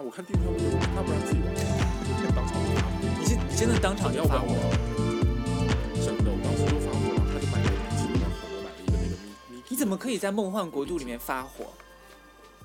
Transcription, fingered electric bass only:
0.34 F2
0.58 F1
0.72 F1
0.83 F2
1.07 F1
1.32 F2
1.56 F1
1.69 F1
1.80 F2
2.05 F1
2.29 F2
2.54 F1
2.67 F1
2.78 F2
3.03 F1
3.27 F2
3.51 F1
3.64 F1
4.00 A#1
4.24 A#2
4.49 A#1
4.62 A#1
4.73 A#2
4.97 A#1
5.22 A#2
5.46 A#1
5.60 A#1
5.95 A#1
6.19 G2
6.44 G1
6.57 G1
6.68 G2
6.93 G1
7.17 G2
7.42 G1
7.55 G1
7.66 G2
7.90 G1
8.15 F2
8.88 F2

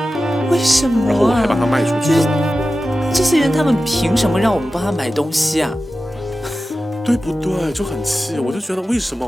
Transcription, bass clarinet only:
0.15 G#2
0.95 G#2
1.50 A#2
2.03 G#2
2.84 G#2
3.39 D#3
3.94 G#2
4.77 G#2
5.32 D#3
5.88 G#2
6.71 G#2
7.25 D#3
7.80 G#2

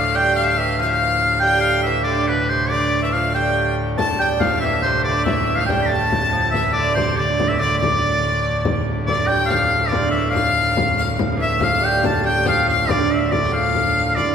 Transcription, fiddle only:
Already playing: F5
0.15 G5
0.36 F5
0.43 E5
0.51 F5
0.81 F5
0.86 E5
0.93 F5
1.45 G5
1.87 E5
2.06 D5
2.29 B4
2.50 C5
2.71 D5
3.03 E5
3.13 F5
3.35 G5
3.99 A5
4.21 G5
4.43 F5
4.64 E5
4.85 C5
5.06 D5
5.28 E5
5.60 F5
5.70 G5
5.93 A5
6.54 E5
6.69 E5
6.76 D5
7.19 D5
7.60 D5
7.81 D5
9.09 D5
9.29 G5
9.50 F5
9.92 D5
10.34 F5
10.97 F5
11.41 E5
11.61 F5
12.05 A5
12.25 G5
12.46 F5
12.68 F5
12.90 D5
13.30 D5
13.45 G5
13.52 F5
14.16 D5

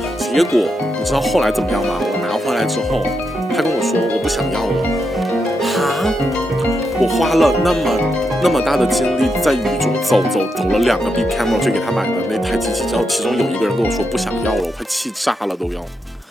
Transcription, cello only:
0.20 C4
0.35 F3
0.80 D#3
1.10 C3
1.25 C4
1.55 F#3
1.70 C4
2.00 C4
2.15 F3
2.60 D#3
2.90 C3
3.05 C4
3.35 F#3
3.50 C4
3.80 A#3
3.95 F3
4.40 C#3
4.70 C3
4.84 A#3
5.14 F#3
5.30 A#3
5.60 A#3
5.74 F3
6.20 C#3
6.50 C3
6.65 A#3
6.95 F#3
7.10 A#3
7.40 C4
7.55 F3
7.85 C4
8.00 D#3
8.30 C3
8.45 C4
8.75 F#3
8.90 C4
9.20 C4
9.35 F3
9.65 C4
9.80 D#3
10.10 C3
10.25 C4
10.55 F#3
10.70 C4
11.00 A#3
11.15 F3
11.45 A#3
11.60 C#3
11.90 C3
12.05 A#3
12.35 F#3
12.50 A#3
12.80 A#3
12.95 F3
13.25 A#3
13.39 C#3
13.69 C3
13.84 A#3
14.14 F#3
14.29 A#3

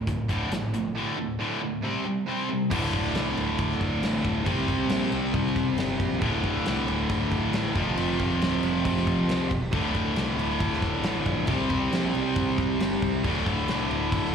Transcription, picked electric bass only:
0.07 D1
0.29 D1
0.51 A1
0.73 A#1
2.71 D1
2.93 D1
3.14 C2
3.36 D1
3.59 D1
4.01 A1
4.25 D1
4.46 C2
4.68 C2
4.88 A#1
5.10 C2
5.34 C2
5.77 G1
5.99 A#1
6.22 D1
6.44 D1
6.65 C2
6.87 D1
7.10 D1
7.53 A1
7.75 F1
7.97 F1
8.20 F1
8.42 D1
8.62 F1
8.85 F1
9.28 C2
9.51 E1
9.73 D1
9.95 D1
10.16 C2
10.37 D1
10.60 D1
11.03 A1
11.26 A#1
11.48 C2
11.70 C2
11.91 A#1
12.14 C2
12.36 C2
12.79 G1
13.02 C2
13.24 D1
13.46 D1
13.68 C2
13.91 D1
14.12 D1

